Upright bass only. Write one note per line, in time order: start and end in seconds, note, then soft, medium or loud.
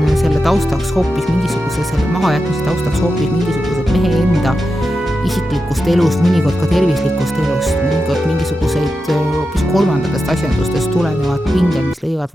0.08 0.99 E1 loud
1.03 1.14 D#2 medium
1.27 1.94 A#1 medium
1.97 2.88 D2 loud
2.92 3.03 A1 medium
3.16 3.83 A1 medium
3.87 4.78 G#1 loud
4.82 4.93 C#2 medium
5.06 5.73 G#1 medium
5.77 6.68 F#2 loud
6.71 6.83 C#2 medium
6.95 7.62 C#2 medium
7.67 8.57 E2 loud
8.61 8.72 A1 medium
8.86 9.52 E2 medium
9.56 10.47 D2 loud
10.51 10.62 A1 medium
10.76 11.43 A1 medium
11.46 11.94 E2 loud